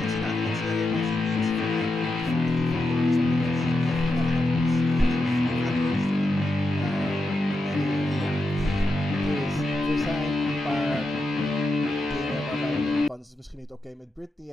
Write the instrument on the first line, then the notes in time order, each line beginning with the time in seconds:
distorted electric guitar
0.00 A2 E3 A3
0.22 E3 A3
0.45 A2 E3 A3
0.91 A2 E3 A3
1.36 A2 E3 A3
1.59 E3 A3
1.81 A2 E3 A3
2.03 E3 A3
2.26 E2 B2 E3
2.71 E2 B2 E3
3.17 E2 B2 E3
3.39 B2 E3
3.62 E2 B2 E3
3.86 B2 E3
4.08 E2 B2 E3
4.54 E2 B2 E3
4.99 E2 B2 E3
5.23 B2 E3
5.46 E2 B2 E3
5.69 B2 E3
5.91 G2 D3 G3
6.37 G2 D3 G3
6.82 G2 D3 G3
7.06 D3 G3
7.29 G2 D3 G3
7.50 D3 G3
7.74 G2 D3 G3
8.19 G2 D3 G3
8.64 G2 D3 G3
8.86 D3 G3
9.10 G2 D3 G3
9.34 D3 G3
9.56 D3 A3 D4
10.01 D3 A3 D4
10.47 D3 A3 D4
10.70 A3 D4
10.93 D3 A3 D4
11.15 A3 D4
11.38 D3 A3 D4
11.83 D3 A3 D4
12.28 D3 A3 D4
12.51 A3 D4
12.74 D3 A3 D4
12.96 A3 D4